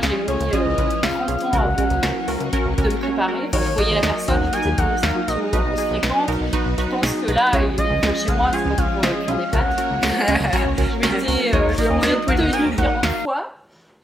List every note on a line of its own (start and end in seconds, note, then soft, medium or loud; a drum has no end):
0.00 0.12 C#2 loud
0.00 1.51 F3 medium
0.00 1.51 G#3 medium
0.00 1.51 C#4 loud
0.00 0.19 C#4 medium
0.00 0.19 F4 medium
0.00 0.19 G#4 loud
0.00 snare loud
0.00 closed hi-hat medium
0.28 0.37 C#2 medium
0.28 0.44 C#4 medium
0.28 0.44 F4 medium
0.28 0.44 G#4 medium
0.28 0.51 C#5 medium
0.28 closed hi-hat medium
0.40 0.50 C#2 medium
0.40 closed hi-hat medium
0.53 0.69 C#4 loud
0.53 0.69 F4 medium
0.53 0.69 G#4 loud
0.53 1.04 D#5 loud
0.53 kick medium
0.53 closed hi-hat medium
0.66 0.75 C#2 loud
0.78 0.87 C#2 medium
0.78 0.94 C#4 medium
0.78 0.94 F4 medium
0.78 0.94 B4 medium
0.78 kick medium
0.78 closed hi-hat medium
0.90 closed hi-hat medium
1.03 1.12 C#2 loud
1.03 1.19 C#4 medium
1.03 1.19 F4 medium
1.03 1.19 G#4 medium
1.03 1.54 F5 loud
1.03 snare loud
1.03 closed hi-hat medium
1.28 1.37 B1 medium
1.28 1.44 C#4 medium
1.28 1.44 F4 medium
1.28 1.44 G#4 medium
1.28 closed hi-hat medium
1.41 closed hi-hat soft
1.53 1.62 C#2 loud
1.53 3.51 F#3 medium
1.53 3.51 A#3 medium
1.53 1.69 C#4 medium
1.53 3.51 C#4 medium
1.53 1.69 F#4 medium
1.53 1.69 A#4 loud
1.53 2.28 F#5 loud
1.53 kick loud
1.53 closed hi-hat medium
1.65 1.75 C#2 medium
1.78 1.94 C#4 medium
1.78 1.95 F#4 medium
1.78 1.94 A#4 medium
1.78 kick medium
1.78 closed hi-hat medium
1.90 2.00 C#2 loud
1.90 closed hi-hat medium
2.03 2.12 C#2 loud
2.03 2.19 C#4 medium
2.03 2.20 F#4 medium
2.03 2.19 A#4 medium
2.03 snare loud
2.03 closed hi-hat medium
2.28 2.37 C#2 loud
2.28 2.44 C#4 medium
2.28 2.44 F#4 medium
2.28 2.44 A#4 loud
2.28 open hi-hat medium
2.40 2.50 C#2 loud
2.40 closed hi-hat medium
2.53 2.69 C#4 loud
2.53 2.69 F#4 loud
2.53 2.69 A#4 loud
2.53 kick medium
2.53 closed hi-hat medium
2.65 2.75 C#2 loud
2.78 2.87 C#2 loud
2.78 2.94 C#4 medium
2.78 2.94 F#4 medium
2.78 2.94 A#4 loud
2.78 kick medium
2.78 closed hi-hat medium
2.90 closed hi-hat medium
3.03 3.19 C#4 medium
3.03 3.19 F#4 medium
3.03 3.19 C#5 loud
3.28 3.45 C#4 medium
3.28 3.44 F#4 medium
3.28 3.44 A#4 loud
3.53 3.62 D#2 loud
3.53 5.51 F#3 medium
3.53 5.51 A#3 medium
3.53 3.69 D#4 medium
3.53 7.49 D#4 medium
3.53 3.69 F#4 medium
3.53 3.70 A#4 loud
3.53 3.80 C#5 medium
3.53 kick loud
3.53 closed hi-hat medium
3.53 crash medium
3.66 3.75 D#2 medium
3.78 3.95 D#4 medium
3.78 3.95 F#4 medium
3.78 3.95 A#4 medium
3.78 4.30 D#5 loud
3.78 kick medium
3.78 closed hi-hat medium
3.91 4.00 D#2 loud
4.03 4.12 D#2 loud
4.03 4.20 D#4 medium
4.03 4.20 F#4 medium
4.03 4.20 A#4 medium
4.03 snare loud
4.03 closed hi-hat medium
4.28 4.37 D#2 medium
4.28 4.45 D#4 medium
4.28 4.45 F#4 medium
4.28 4.45 A#4 medium
4.28 4.52 F#5 loud
4.28 kick loud
4.28 closed hi-hat medium
4.41 4.50 D#2 medium
4.53 4.70 D#4 loud
4.53 4.70 F#4 medium
4.53 4.69 A#4 loud
4.53 4.80 G#5 loud
4.53 closed hi-hat medium
4.65 4.75 D#2 loud
4.78 4.87 D#2 loud
4.78 4.95 D#4 medium
4.78 4.95 F#4 medium
4.78 4.95 A#4 medium
4.78 5.05 F#5 loud
4.78 kick medium
4.78 closed hi-hat medium
5.03 5.12 D#2 loud
5.03 5.19 D#4 loud
5.03 5.19 F#4 medium
5.03 5.19 A#4 loud
5.03 5.27 F5 loud
5.03 snare loud
5.03 closed hi-hat medium
5.28 5.37 A#1 medium
5.28 5.44 D#4 medium
5.28 5.44 F#4 medium
5.28 5.44 A#4 medium
5.28 5.39 D#5 medium
5.28 closed hi-hat medium
5.53 5.62 B1 loud
5.53 7.51 F#3 medium
5.53 7.51 B3 medium
5.53 5.69 D#4 loud
5.53 5.70 F#4 medium
5.53 5.70 B4 loud
5.53 6.24 D#5 medium
5.53 kick loud
5.53 closed hi-hat medium
5.66 5.75 B1 medium
5.78 5.95 D#4 medium
5.78 5.95 F#4 medium
5.78 5.95 G#4 medium
5.78 closed hi-hat medium
5.91 6.00 B1 loud
6.03 6.12 B1 loud
6.03 6.20 D#4 medium
6.03 6.20 F#4 medium
6.03 6.20 B4 medium
6.03 snare loud
6.03 closed hi-hat medium
6.28 6.37 B1 loud
6.28 6.45 D#4 medium
6.28 6.45 F#4 medium
6.28 6.45 A#4 loud
6.28 closed hi-hat medium
6.41 6.50 B1 medium
6.53 6.70 D#4 loud
6.53 6.70 F#4 loud
6.53 6.70 B4 loud
6.53 kick medium
6.53 closed hi-hat medium
6.66 6.75 B1 loud
6.78 6.87 B1 medium
6.78 6.94 D#4 medium
6.78 6.94 F#4 medium
6.78 6.94 B4 loud
6.78 closed hi-hat medium
7.03 7.12 B1 loud
7.03 7.19 D#4 loud
7.03 7.19 F#4 loud
7.03 7.20 G#4 loud
7.03 snare loud
7.03 closed hi-hat medium
7.28 7.37 B1 medium
7.28 7.45 D#4 medium
7.28 7.44 F#4 medium
7.28 7.44 B4 loud
7.28 closed hi-hat medium
7.53 7.62 C#2 loud
7.53 9.51 F3 medium
7.53 9.51 G#3 medium
7.53 7.69 C#4 loud
7.53 11.49 C#4 loud
7.53 7.69 F4 medium
7.53 7.69 G#4 loud
7.53 7.64 C#5 loud
7.53 kick loud
7.53 closed hi-hat medium
7.65 7.75 C#2 medium
7.78 7.95 C#4 medium
7.78 7.94 F4 medium
7.78 7.95 G#4 medium
7.78 8.29 D#5 loud
7.78 kick medium
7.78 closed hi-hat medium
7.91 8.00 C#2 loud
8.03 8.12 C#2 loud
8.03 8.19 C#4 medium
8.03 8.19 F4 medium
8.03 8.19 G#4 medium
8.03 snare loud
8.03 closed hi-hat medium
8.28 8.37 C#2 loud
8.28 8.44 C#4 medium
8.28 8.44 F4 medium
8.28 8.44 G#4 medium
8.28 8.55 F#5 loud
8.28 kick loud
8.28 closed hi-hat medium
8.40 8.50 C#2 loud
8.53 8.69 C#4 loud
8.53 8.69 F4 medium
8.53 8.69 G#4 loud
8.53 8.79 G#5 loud
8.53 closed hi-hat medium
8.65 8.75 C#2 loud
8.78 8.87 C#2 medium
8.78 8.94 C#4 medium
8.78 8.94 F4 medium
8.78 8.94 G#4 medium
8.78 9.04 F5 loud
8.78 kick medium
8.78 closed hi-hat medium
9.03 9.12 C#2 loud
9.03 9.19 C#4 loud
9.03 9.19 F4 medium
9.03 9.19 G#4 loud
9.03 9.29 D#5 loud
9.03 snare loud
9.03 closed hi-hat medium
9.28 9.37 B1 medium
9.28 9.44 C#4 medium
9.28 9.44 F4 medium
9.28 9.44 G#4 medium
9.28 9.54 F5 loud
9.28 closed hi-hat medium
9.53 9.62 C#2 loud
9.53 13.25 F#3 medium
9.53 13.25 A#3 medium
9.53 9.69 C#4 loud
9.53 9.69 F#4 medium
9.53 9.69 A#4 loud
9.53 10.28 F#5 loud
9.53 kick loud
9.53 closed hi-hat medium
9.65 9.75 C#2 medium
9.78 9.94 C#4 medium
9.78 9.94 F#4 medium
9.78 9.94 A#4 medium
9.78 closed hi-hat medium
9.90 10.00 C#2 loud
10.03 10.12 C#2 loud
10.03 10.19 C#4 medium
10.03 10.19 F#4 medium
10.03 10.19 A#4 medium
10.03 snare loud
10.03 closed hi-hat medium
10.28 10.37 C#2 loud
10.28 10.44 C#4 medium
10.28 10.44 F#4 medium
10.28 10.44 C#5 loud
10.28 closed hi-hat medium
10.41 10.50 C#2 loud
10.53 10.69 C#4 loud
10.53 10.69 F#4 loud
10.53 10.69 C#5 loud
10.53 kick medium
10.53 closed hi-hat medium
10.66 10.75 C#2 loud
10.78 10.87 C#2 loud
10.78 10.94 C#4 medium
10.78 10.94 F#4 medium
10.78 10.94 A#4 loud
10.78 kick medium
10.78 closed hi-hat medium
11.03 11.12 C#2 loud
11.03 11.19 C#4 loud
11.03 11.19 F#4 loud
11.03 11.19 A#4 loud
11.03 snare loud
11.03 closed hi-hat medium
11.28 11.37 C#2 medium
11.28 11.44 C#4 medium
11.28 11.44 F#4 medium
11.28 11.44 A#4 loud
11.28 open hi-hat medium
11.53 11.62 D#2 loud
11.53 13.25 D#4 medium
11.53 11.69 D#4 loud
11.53 11.69 F#4 medium
11.53 11.69 A#4 loud
11.53 11.76 C#5 medium
11.53 kick loud
11.53 closed hi-hat medium
11.65 11.75 D#2 loud
11.78 11.95 D#4 medium
11.78 11.95 F#4 medium
11.78 11.95 A#4 medium
11.78 12.29 D#5 loud
11.78 kick medium
11.78 closed hi-hat medium
11.91 12.00 D#2 loud
12.03 12.12 D#2 loud
12.03 12.19 D#4 medium
12.03 12.19 F#4 medium
12.03 12.19 A#4 medium
12.03 snare loud
12.03 closed hi-hat medium
12.28 12.37 D#2 medium
12.28 12.44 D#4 medium
12.28 12.44 F#4 medium
12.28 12.44 A#4 medium
12.28 12.52 F#5 loud
12.28 kick loud
12.28 closed hi-hat medium
12.41 12.50 D#2 medium
12.53 12.69 D#4 loud
12.53 12.69 F#4 medium
12.53 12.69 A#4 loud
12.53 12.64 G#5 loud
12.53 closed hi-hat medium
12.66 12.75 D#2 medium
12.78 12.87 D#2 loud
12.78 12.94 D#4 medium
12.78 12.94 F#4 medium
12.78 12.94 A#4 medium
12.78 13.01 F#5 loud
12.78 kick medium
12.78 closed hi-hat medium
13.03 13.12 D#2 loud
13.03 13.19 D#4 loud
13.03 13.19 F#4 medium
13.03 13.19 A#4 loud
13.03 13.25 F5 loud
13.03 snare loud
13.03 closed hi-hat medium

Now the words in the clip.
j'ai mis euh, 30 ans avant de, de me préparer. Enfin, je voyais la personne, je me disais, bon, ça fait un petit moment qu'on se fréquente. Je pense que là, il, vient chez moi, c'est pas pour euh, cuire des pâtes. Donc, euh, je m'étais euh, changé de tenue 40 fois.